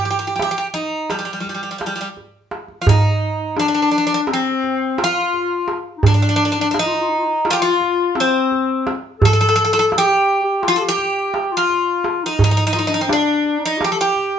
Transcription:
0.05 G4, darbuka ka
0.10 G4
0.19 G4
0.27 G4
0.36 G4, darbuka tek
0.42 G4
0.51 G4
0.58 G4
0.74 D#4, darbuka ka
1.10 G3, darbuka tek
1.19 G3
1.25 G3
1.33 G3
1.40 G3
1.46 G3, darbuka ka
1.54 G3
1.63 G3
1.71 G3
1.78 G3, darbuka tek
1.86 G3
1.96 G3
2.01 G3
2.17 darbuka ka
2.51 darbuka tek
2.68 darbuka ka
2.81 F4
2.86 D#4, darbuka dum
3.56 D4, darbuka tek
3.68 D4
3.74 D4
3.82 D4
3.91 D4
3.98 D4
4.07 D4
4.14 D4
4.27 C4, darbuka tek
4.33 C4
4.63 darbuka ka
4.98 F4, darbuka tek
5.04 F4
5.34 darbuka ka
5.68 darbuka tek
5.98 D#4
6.03 D4, darbuka dum
6.14 D4
6.22 D4
6.29 D4
6.36 D4
6.45 D4
6.52 D4
6.60 D4
6.71 D4, darbuka tek
6.77 D#4
6.86 F4
6.93 D#4
7.01 F4
7.09 D#4
7.18 F4
7.24 D#4
7.45 F4, darbuka tek
7.50 F4 G4
7.58 F4
7.81 darbuka ka
8.15 C4, darbuka tek
8.20 C4
8.51 darbuka ka
8.87 darbuka tek
9.19 A4, darbuka dum
9.25 A4
9.33 A4
9.41 A4
9.49 A4
9.56 A4
9.65 A4
9.73 A4
9.79 A4
9.92 G#4, darbuka tek
9.98 G4
10.06 G4
10.43 G4
10.62 F4, darbuka tek
10.68 F4
10.76 A4
10.81 G4
10.89 G4
10.98 darbuka ka
11.34 darbuka tek
11.52 F4
11.57 F4
11.70 darbuka ka
12.04 darbuka tek
12.23 D#4
12.39 D#4, darbuka dum
12.44 D#4
12.51 D#4
12.57 D#4
12.67 D#4
12.73 D#4 F4, darbuka ka
12.79 D#4
12.87 D4 D#4
12.94 D#4
12.98 C4 D#4
13.07 D4, darbuka tek
13.13 D4
13.45 darbuka ka
13.59 D#4
13.66 D#4
13.78 G4, darbuka tek
13.84 G4
13.92 G4 A4
14.01 G4
14.16 darbuka ka

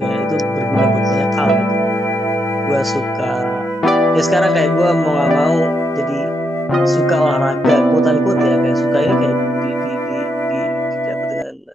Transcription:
Already playing: A2 G3 E4 A4 B4 D5 G5
0.74 A2 G3 B4
0.78 E5
1.45 A2 G3 B4
1.49 E5
3.83 E3 B3 G4 E5
3.88 D5
5.26 E3 B3 G4
5.31 D5
6.69 C#3 C4 F4 C5 D#5
6.74 D#5
7.64 C3 B3 D4 E4 B4 D5
7.69 D5
8.36 C3 B3 E4
8.41 D5
9.07 C3 B3 E4
9.12 D5
9.56 E5

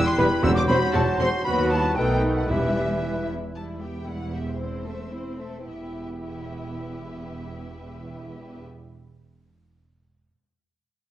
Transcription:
Already playing: E2 G3 E4 B4
0.06 C6
0.18 E1 E2 G3 B3 E4 G4 B4 B5
0.43 E1 E2 F#3 C4 F#4 C5 E6
0.54 D6
0.67 E1 E2 F#3 C4 F#4 C5 B5
0.93 E1 E2 C4 F#4 A5
1.18 E1 E2 F#3 C4 F#4 C5 C6
1.44 D#2 F#3 B3 F#4 B4 B5
1.70 G3 E4 A5
1.95 B1 B2 D#3 A3 D#4 A4 B4 G5
2.36 F#5
2.49 E1 E2 E3 G3 E4 G4 B4 E5
3.55 E1 E2 G3 E4 B4 A5
3.80 B3 G4 E5 G5
4.07 G3 E4 B4 F#5
4.33 B3 G4 E5
4.47 C5
4.59 C4 E4 C5
4.85 A3 C4 A4 E5
5.11 C4 E4 C5
5.39 A3 C4 A4 E5
5.66 E1 E2 B3 E4 G4 B4 E5

